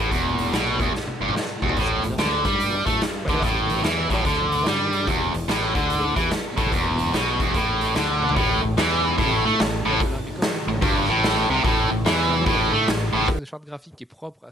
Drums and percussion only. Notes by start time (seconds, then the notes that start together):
0.11 kick, closed hi-hat
0.38 closed hi-hat
0.53 snare, closed hi-hat
0.80 kick, closed hi-hat
0.95 snare
1.07 high tom
1.28 mid tom
1.36 snare
1.62 kick
1.69 floor tom
1.77 kick, closed hi-hat
2.04 closed hi-hat
2.18 snare, closed hi-hat
2.45 kick, closed hi-hat
2.60 closed hi-hat
2.86 kick, closed hi-hat
3.01 snare, closed hi-hat
3.28 kick, closed hi-hat
3.43 kick, closed hi-hat
3.70 closed hi-hat
3.84 snare, closed hi-hat
4.10 kick, closed hi-hat
4.25 kick, closed hi-hat
4.52 closed hi-hat
4.66 snare, closed hi-hat
4.92 closed hi-hat
5.07 kick, closed hi-hat
5.34 closed hi-hat
5.49 snare, closed hi-hat
5.75 kick, closed hi-hat
5.90 closed hi-hat
6.16 kick, closed hi-hat
6.31 snare, closed hi-hat
6.57 kick, closed hi-hat
6.72 kick, closed hi-hat
6.99 closed hi-hat
7.14 snare, closed hi-hat
7.40 kick, closed hi-hat
7.54 kick, closed hi-hat
7.81 closed hi-hat
7.95 snare, closed hi-hat
8.22 high tom
8.29 floor tom
8.36 kick, open hi-hat
8.77 snare, open hi-hat
9.18 kick, open hi-hat
9.59 snare, open hi-hat
10.00 kick, open hi-hat
10.42 snare, open hi-hat
10.82 kick, open hi-hat
11.24 snare, open hi-hat
11.65 kick, open hi-hat
12.05 snare, open hi-hat
12.46 kick, open hi-hat
12.88 snare, open hi-hat
13.28 kick, open hi-hat